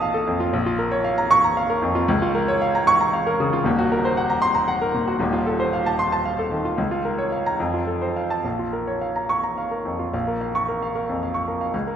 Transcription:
grand piano
Already playing: A#1 F4 A4 D#5 F5 A5 D#6
0.02 F5
0.14 A4
0.27 F2
0.40 F4
0.53 A#1
0.66 F4
0.79 A#4
0.91 C#5
1.04 F5
1.18 A#5
1.31 C#6
1.44 A#5
1.57 F5
1.70 A#4
1.82 F2
1.95 F4
2.08 C#2
2.22 F4
2.35 A#4
2.48 C#5
2.62 F5
2.75 A#5
2.87 C#6
3.01 A#5
3.13 F5
3.27 A#4
3.40 C#3
3.53 F4
3.64 D#1 D#2
3.78 F#4
3.92 A#4
4.05 C5
4.17 F#5
4.30 A#5
4.42 C6
4.55 A#5
4.68 F#5
4.82 A#4
4.94 A#2
5.07 F#4
5.19 D#1 D#2
5.33 F4
5.46 A4
5.60 C5
5.73 F5
5.86 A5
5.99 C6
6.12 A5
6.25 F5
6.39 A4
6.52 D#3
6.65 F4
6.78 C#2
6.91 F4
7.05 A#4
7.18 C#5
7.32 F5
7.46 A#5
7.60 F2
7.74 F4
7.87 A4
8.02 C5
8.16 F5
8.30 A5
8.45 A#1
8.59 F4
8.73 A#4
8.87 C#5
9.01 F5
9.16 A#5
9.29 C#6
9.43 A#5
9.58 F5
9.71 A#4
9.85 F2
9.99 F4
10.13 A#1 F5
10.28 A#4
10.41 F5
10.55 C#6
10.68 A#4
10.82 F5
10.95 A#4
11.09 F2
11.23 F5
11.34 C#6
11.48 A#4
11.61 F5
11.74 C#2 F5
11.87 A#4

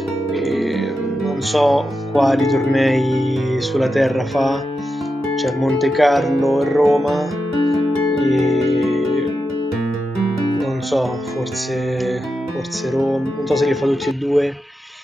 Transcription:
nylon-string guitar
Already playing: G2 G3 A#3 E4
0.08 A#4
0.29 E4
0.51 A#3
0.73 G3
0.96 A#3
1.20 G3
1.42 A2
1.67 E3
1.90 A3
2.15 D4
2.39 A4
2.64 D4
2.87 A4
3.12 D4
3.36 A2
3.60 E3
3.84 A3
4.07 C#4
4.31 D3
4.54 D4
4.78 A3
5.01 F4
5.24 A4
5.46 F4
5.69 A4
5.92 F4
6.16 E3
6.39 A3
6.62 C#4
6.85 A3
7.08 F3
7.31 A3
7.53 D4
7.74 A3
7.95 A4
8.17 D4
8.39 A4
8.61 D4
8.83 A3
9.05 D4
9.27 A3
9.50 D4
9.72 A#2
9.94 A#3
10.15 G3
10.38 D4
10.60 C3
10.82 C4
11.05 A3
11.27 F4
11.52 C3
11.75 C4
11.98 G3
12.24 E4
12.48 F3
12.74 A3
12.99 F4
13.26 A3
13.51 A4
13.76 F4
14.02 A4

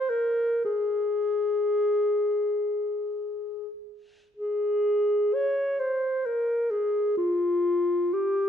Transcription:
clarinet
Already playing: C5
0.09 A#4
0.65 G#4
4.37 G#4
5.34 C#5
5.79 C5
6.26 A#4
6.71 G#4
7.17 F4
8.13 G4

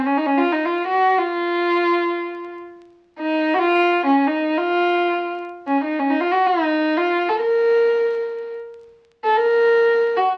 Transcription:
violin
0.06 C#4
0.18 D#4
0.26 C#4
0.37 F4
0.52 D#4
0.65 F4
0.88 F#4
1.18 F4
3.19 D#4
3.54 F#4
3.59 F4
4.06 C#4
4.27 D#4
4.57 F4
5.67 C#4
5.84 D#4
5.99 C#4
6.10 D#4
6.20 F4
6.32 F#4
6.46 D#4
6.97 F4
7.29 A4
7.41 A#4
9.24 A4
9.37 A#4
10.17 F#4

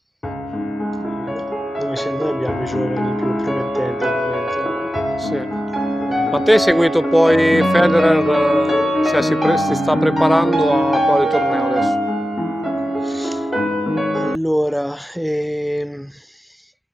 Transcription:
upright piano
0.23 C#2
0.53 G#2
0.79 G#3
1.04 E4
1.27 C#5
1.52 G#4
1.75 E5
1.97 C#5
2.21 E4
2.48 C#2
2.72 G#2
2.96 G#3
3.22 E4
3.47 C#5
3.75 G#4
4.01 B4 E5
4.33 C#5
4.47 C#5
4.65 E4
4.94 C#2 E5
5.23 G#2
5.50 G#3
5.73 C#4 G#5
6.01 G#4
6.11 F#5
6.26 C#4
6.51 C#5 E5
6.78 G#4
7.04 C#4
7.26 F#2 D#5
7.52 F#3
7.61 C#5
7.77 D#3
7.98 D#4 D#5
8.25 A4
8.34 C#5
8.48 D#4
8.69 A4 C#5
8.95 D#4
9.05 D#5
9.19 D#3
9.42 G2 G5
9.68 C#3
9.93 D#3
10.16 C#4 A#5
10.44 A#4
10.53 G#5
10.69 D#4
10.93 C#5 G5
11.22 A#4
11.33 F5
11.50 C#4
11.76 G#2 F5
12.07 G#3
12.37 E3
12.63 C#4 E5
12.95 G#4
13.24 E4
13.52 G#2 B4
13.86 D#3
13.97 C#5
14.15 C4 G#4

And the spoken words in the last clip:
E no, noi, se- noi abbiamo i giovani più promettenti al momento. Sì. Ma te Eh, hai seguito poi Federer, eh, cioè si, pre- si sta preparando a quale torneo adesso? allora, ehm,